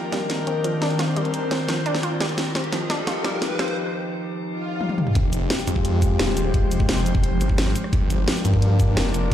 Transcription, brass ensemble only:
Already playing: D4 D#4 A#4
1.34 D4 D#4 A#4
2.72 D#4 F4 G4
5.50 G#3 F4 G4
6.89 G#3 F4 G4
8.27 D4 F4 A#4

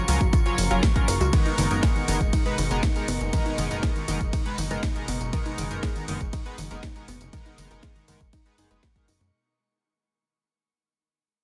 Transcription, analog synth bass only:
0.08 C#2
0.21 F#1
0.58 F#1
0.71 F#1
1.08 F#1
1.21 C#2
1.58 F#1
1.71 F#1
2.08 F#1
2.21 F#1
2.58 F#1
2.71 F#1
3.08 F#1
3.21 F#1
3.58 F#1
3.71 F#1
4.08 F#1
4.21 F#1
4.58 F#1
4.71 F#1
5.08 F#1
5.21 F#1
5.58 F#1
5.71 F#1
6.08 F#1
6.21 F#1
6.58 F#1
6.71 F#1
7.08 F#1
7.21 F#1
7.58 F#1
7.71 F#1
8.08 F#1
8.21 F#1
8.58 F#1
8.71 F#1
9.08 F#1
9.21 F#2

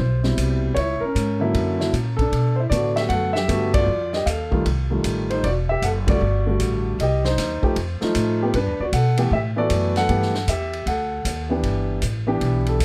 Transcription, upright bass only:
0.00 B1
0.38 C2
0.76 C#2
1.01 muted upright bass stroke
1.15 G#2
1.54 F#2
1.93 A#2
2.32 B2
2.71 A2
3.09 F#2
3.49 G2
3.87 F2
4.26 D#2
4.65 C2
5.04 A1
5.44 E1
5.82 F#1
6.21 G1
6.60 A1
6.99 C2
7.38 D#2
7.63 muted upright bass stroke
7.76 F2
8.02 muted upright bass stroke
8.15 A2
8.54 G2
8.66 E2
8.80 D2
8.93 B2
9.31 A2
9.70 F#2
10.09 G2
10.47 E2
10.86 D2
11.25 D#2
11.63 G1
12.02 A1
12.41 B1
12.80 D2

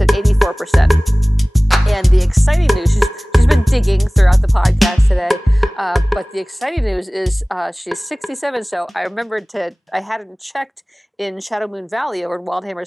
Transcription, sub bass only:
Already playing: G#1
0.25 G#1
0.74 D#2
1.07 G#1
1.55 G#1
2.04 F#1
2.37 G#1
2.86 G#1
3.35 D#2
3.67 G#1
4.16 F#1
4.65 G#1

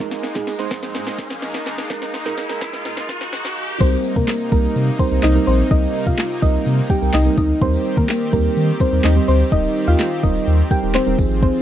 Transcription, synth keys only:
0.00 G#3 D#4 A#4
0.35 G#3 D#4 G#4
0.59 G#3 D#4 C5
1.90 G#3 D#4 A#4
2.26 G#3 D#4 A#4
2.49 G#3 D#4 A#4
3.80 G3 C4 D#4 A#4
4.52 G3 C4 D#4 A#4
4.99 G3 C4 D#4 A#4
5.11 G3 C4 D#4 A#4
5.35 G3 C4 D#4 A#4
5.71 G3 C4 D#4 A#4
6.42 G3 C4 D#4 A#4
6.90 G3 C4 D#4 G4
7.01 G3 C4 D#4 A#4
7.25 G3 C4 D#4 A#4
7.61 G3 C4 D#4 A#4
8.33 G3 C4 D#4 G4
8.80 G3 C4 D#4 A#4
8.92 G3 C4 D#4 A#4
9.16 G3 C4 D#4 C5
9.52 G3 C4 D#4 A#4
10.23 G3 C4 D#4 A#4
10.71 G3 C4 D#4 A#4
10.82 G3 C4 D#4 A#4
11.06 G3 C4 D#4 A#4
11.18 F3 C4 D#4 G#4

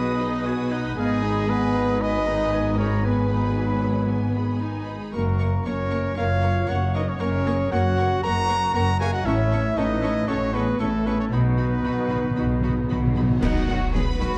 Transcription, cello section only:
Already playing: B2
0.97 G#2
5.14 F#2
5.66 F#2
6.17 F#2
6.69 F#2
7.21 F#2
7.72 F#2
8.23 F#2
8.74 F#2
9.25 A2
9.76 A2
10.28 A2
10.79 A2
11.31 B2
11.84 B2
12.37 B2
12.89 B2
13.42 D#4
13.68 F#4
13.94 G#4
14.19 F#4

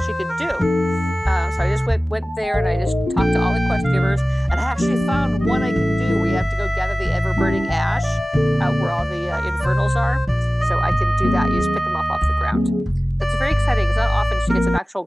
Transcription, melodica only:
Already playing: C5
0.29 A#4
0.61 A4
3.20 G5
3.84 F5
4.17 D5
4.49 F5
4.75 C#5
4.82 D5
5.40 D#5
5.46 E5
8.03 D5
9.32 A#4
9.60 C5 D5
10.28 D5
10.61 D#5
13.21 D5
14.50 A#4

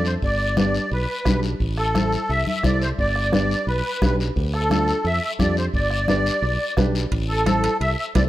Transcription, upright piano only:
Already playing: D4 F4 A4
0.57 D4 G4 B4
1.25 D4 G4 B4
1.94 E4 A4 C5
2.63 E4 A4 C5
3.32 D4 G4 B4
4.01 D4 G4 B4
4.69 D4 F4 A4
5.39 D4 F4 G4
6.09 D4 G4 B4
6.77 D4 G4 B4
7.46 E4 A4 C5
8.15 E4 A4 C5

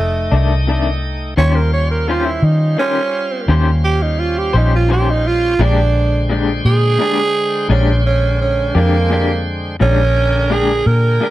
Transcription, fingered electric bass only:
Already playing: F1
0.32 C2
1.37 D#2
2.42 D#3
3.48 D#2
4.54 A#1
5.59 A#1
6.65 A#2
7.69 A#1
8.75 F2
9.81 A#1
10.86 A#2

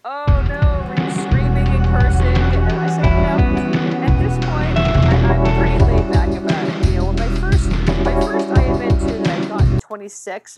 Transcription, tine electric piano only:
3.04 G3 C#4 E4 F#4
5.11 G3 C#4 E4 F#4
5.29 G3 C#4 E4 F#4
5.80 G3 C#4 E4 F#4
7.87 G3 C#4 E4 F#4
8.05 G3 C#4 E4 F#4
8.55 G3 C#4 E4 F#4

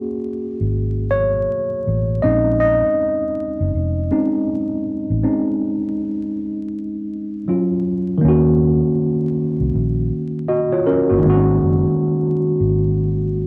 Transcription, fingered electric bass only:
0.61 G#1
1.87 A1
2.25 A#1
3.61 F#1
3.75 F1
5.10 A1
8.25 D#2
9.60 C2
9.75 A#1
11.11 G1
11.25 G#1
11.63 F#1
12.60 G#1

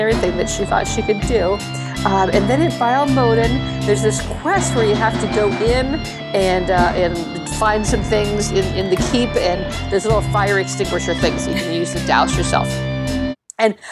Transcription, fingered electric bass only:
0.12 D1
0.68 D1
0.86 F1
1.23 C2
1.97 C2
2.33 C2
3.09 C2
3.44 C2
4.18 E1
4.55 C2
5.11 C2
5.30 A1
5.67 D1
6.40 D1
6.77 D1
7.51 D1
7.88 D1
8.62 F1
8.99 D1
9.54 D1
9.73 F1
10.10 C2
10.84 C2
11.21 C2
11.95 C2
12.33 C2
13.06 E1

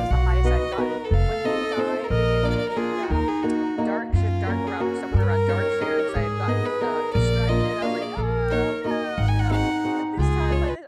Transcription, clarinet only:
Already playing: F4
0.11 F#4
1.11 A4
2.11 A#4
2.78 F4
3.09 D#4
3.77 A#3
4.12 C#4
5.14 A#4
6.09 G4
6.15 G#4
6.81 G#4
7.14 A#4
7.49 F4
7.84 F#4
8.00 G#4
8.18 A#4
9.19 D#4
10.19 F4

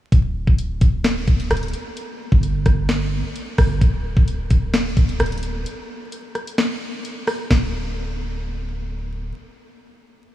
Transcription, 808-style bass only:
0.12 D1
0.47 D1
0.81 D1
1.28 D1
1.51 D1
2.32 G1
2.66 G1
3.58 G1
3.81 D1
4.17 D1
4.51 D1
4.97 D1
5.20 D1
7.51 D1

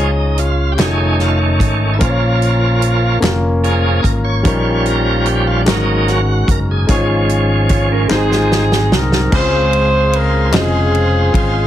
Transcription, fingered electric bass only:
Already playing: C#2
0.79 F1
1.60 G#1
2.00 A#1
3.22 F1
4.04 G#1
4.45 A#1
5.66 G#1
6.48 F#1
6.89 G#1
8.10 G#1
8.91 C2
9.32 C#2
10.53 F1
11.34 G#1

